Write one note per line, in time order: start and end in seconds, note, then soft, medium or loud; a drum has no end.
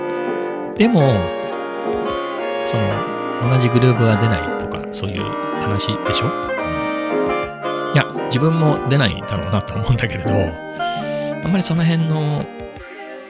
0.00 0.57 G1 medium
0.00 0.77 F3 medium
0.00 0.77 B3 medium
0.00 0.77 D4 medium
0.00 0.77 A4 medium
0.27 0.93 G3 medium
0.27 0.94 B3 soft
0.27 0.94 F4 soft
0.27 0.94 A4 medium
0.61 0.78 A1 medium
0.79 0.96 G1 medium
0.79 0.91 F#4 medium
0.79 0.91 G#4 medium
0.79 0.91 A#4 medium
0.79 0.91 F5 medium
0.96 1.97 F#1 medium
0.96 1.47 A#3 medium
0.96 1.46 F4 medium
0.96 1.47 G#4 medium
0.96 1.47 C#5 medium
1.51 2.02 G#3 medium
1.51 2.03 C#4 medium
1.51 2.02 F4 medium
1.51 2.03 A#4 medium
1.84 2.00 F#3 medium
1.84 2.00 A#3 medium
1.84 2.00 F4 medium
1.84 2.00 G#4 medium
2.01 3.02 C#2 medium
2.01 2.35 G#3 medium
2.01 2.35 C#4 medium
2.01 2.35 F4 medium
2.01 2.35 C5 medium
2.37 2.90 A#3 medium
2.37 2.90 F4 medium
2.37 2.89 G#4 medium
2.37 2.90 C#5 medium
2.88 3.42 G#3 medium
2.88 3.42 D4 medium
2.88 3.41 F4 medium
2.88 3.00 G#4 medium
2.88 3.01 A#4 medium
2.88 3.42 A#4 loud
2.88 3.01 B4 medium
2.88 3.01 D5 medium
3.06 3.90 A#1 medium
3.42 3.94 B3 medium
3.42 3.94 F4 medium
3.42 3.94 G#4 medium
3.42 3.94 D5 loud
3.93 4.10 G#1 medium
3.93 4.65 D4 medium
3.93 4.65 G#4 medium
3.93 4.65 B4 medium
3.93 4.65 F5 medium
4.11 4.95 F1 medium
4.11 4.35 G#4 medium
4.11 4.35 A#4 medium
4.11 4.36 B4 medium
4.11 4.35 D5 medium
4.47 5.13 G#3 medium
4.47 5.13 B3 soft
4.47 5.13 D4 soft
4.47 5.13 A#4 medium
4.97 muted upright bass stroke soft
5.15 6.17 D#2 medium
5.15 6.00 G3 medium
5.15 6.00 D4 medium
5.15 6.00 D#4 medium
5.15 6.00 A#4 medium
5.52 5.67 D#3 medium
5.52 5.68 A#3 soft
5.52 5.68 D4 soft
5.52 5.63 D#4 medium
5.52 5.63 G4 medium
5.52 5.68 G4 medium
5.52 5.63 A#4 medium
5.52 5.63 D5 medium
6.05 6.44 G#3 medium
6.05 6.45 D4 medium
6.05 6.44 F4 medium
6.05 6.45 C5 loud
6.20 6.69 A#1 medium
6.49 6.57 C5 medium
6.58 7.28 A#3 medium
6.58 7.27 D#4 medium
6.58 7.28 G4 medium
6.58 7.27 D5 loud
6.73 7.22 C#2 medium
7.09 7.25 F3 medium
7.09 7.25 C4 medium
7.09 7.26 D4 medium
7.09 7.76 F4 medium
7.09 7.76 G#4 medium
7.09 7.26 G#4 medium
7.09 7.76 C5 medium
7.09 7.76 F5 medium
7.25 8.27 D2 medium
7.25 7.44 C4 medium
7.25 7.44 F4 medium
7.25 7.44 G#4 medium
7.25 7.44 D5 loud
7.63 8.11 G#3 medium
7.63 8.11 D4 medium
7.63 8.11 F4 medium
7.63 8.12 C5 medium
8.14 8.30 F3 medium
8.14 8.32 G3 medium
8.14 8.30 B3 soft
8.14 8.32 C4 medium
8.14 8.30 D4 soft
8.14 8.32 D#4 medium
8.14 8.30 G4 medium
8.14 8.32 A#4 medium
8.31 9.33 G1 medium
8.31 9.17 G3 medium
8.31 9.17 D4 medium
8.31 9.17 B4 medium
8.35 9.17 F4 medium
8.67 8.83 F3 soft
8.67 8.83 B3 medium
8.67 8.83 D4 soft
8.67 8.83 G4 medium
9.19 9.86 D#4 medium
9.19 9.86 A#4 medium
9.19 9.86 C5 medium
9.19 9.86 D5 medium
9.36 9.88 C2 medium
9.74 9.96 A#3 medium
9.88 10.40 G2 medium
9.94 10.30 C4 medium
10.24 10.40 D#3 medium
10.24 10.40 A#3 medium
10.24 10.41 C4 medium
10.24 10.41 D4 medium
10.24 10.49 D4 medium
10.24 10.41 G4 medium
10.42 10.93 D#2 medium
10.47 10.79 D#4 medium
10.79 11.02 F4 loud
10.95 11.46 D2 medium
11.01 11.34 D4 medium
11.32 11.56 D#4 medium
11.47 11.98 C2 medium
11.54 11.86 E4 medium
11.87 12.03 G3 soft
11.99 12.41 G1 medium
12.05 12.38 A#3 medium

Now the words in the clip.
でも、その、同じグルーブは出ないとか、そういう話でしょ、うん、いや、自分も出ないだろうなと思うんだけれど、あんまりその辺の